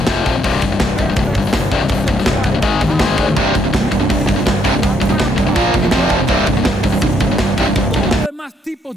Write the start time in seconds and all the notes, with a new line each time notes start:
0.07 F1 F2 C3 F3, kick, snare, open hi-hat
0.25 A#1 F2 C3 F3, kick, open hi-hat
0.36 F2 C3
0.43 C1 C2 G2 C3, kick, open hi-hat
0.62 C1 C2 G2, kick, open hi-hat
0.72 C2 G2
0.80 C1 C2 G2, kick, snare, open hi-hat
0.98 C1 C2 G2, kick, open hi-hat
1.10 C2 G2
1.16 C1 C2 G2, kick, open hi-hat
1.35 G1 C2 G2, kick, open hi-hat
1.47 C2 G2
1.53 G1 C2 G2, kick, snare, open hi-hat
1.71 C1 C2 G2 C3, kick, open hi-hat
1.83 C2 G2
1.89 C1 C2 G2, kick, open hi-hat
2.07 C1 C2 G2, kick, open hi-hat
2.19 C2 G2
2.26 C1 C2 G2, kick, snare, open hi-hat
2.43 C1 C2 G2, kick, open hi-hat
2.54 C2 G2
2.62 G#1 G#2 D#3 G#3, kick, open hi-hat
2.81 D#2 G#2 D#3, kick, open hi-hat
2.90 G#2 D#3
2.99 G#1 G#2 D#3 G#3, kick, snare, open hi-hat
3.18 D2 G#2 D#3 G#3, kick, open hi-hat
3.27 G#2 D#3
3.37 C1 C2 G2 C3, kick, open hi-hat
3.55 C1 C2 G2, kick, open hi-hat
3.64 C2 G2
3.73 C1 C2 G2, kick, snare, open hi-hat
3.91 C1 C2 G2, kick, open hi-hat
3.99 C2 G2
4.09 C1 C2 G2, kick, open hi-hat
4.27 G1 C2 G2, kick, open hi-hat
4.36 C2 G2
4.46 G1 C2 G2, kick, snare, open hi-hat
4.64 C1 C2 G2 C3, kick, open hi-hat
4.74 C2 G2
4.82 C1 C2 G2, kick, open hi-hat
5.00 C1 C2 G2, kick, open hi-hat
5.09 C2 G2
5.18 C1 C2 G2, kick, snare, open hi-hat
5.36 C1 C2 G2, kick, open hi-hat
5.46 C2 G2
5.55 A#1 A#2 F3 A#3, kick, open hi-hat
5.74 F1 A#2 F3, kick, open hi-hat
5.82 A#2 F3
5.91 F1 F2 C3 F3, kick, snare, open hi-hat
6.09 F1 F2 C3 F3, kick, open hi-hat
6.20 F2 C3
6.28 C1 C2 G2 C3, kick, open hi-hat
6.46 C1 C2 G2, kick, open hi-hat
6.53 C2 G2
6.57 C2 G2
6.65 C1 C2 G2, kick, snare, open hi-hat
6.83 C1 C2 G2, kick, open hi-hat
6.92 C2 G2
7.01 C1 C2 G2, kick, open hi-hat
7.20 G1 C2 G2, kick, open hi-hat
7.31 C2 G2
7.38 G1 C2 G2, kick, snare, open hi-hat
7.58 C1 C2 G2 C3, kick, open hi-hat
7.67 C2 G2
7.76 C1 C2 G2, kick, open hi-hat
7.93 C1 C2 G2, kick, open hi-hat
8.03 C2 G2
8.11 C1 C2 G2, kick, snare, open hi-hat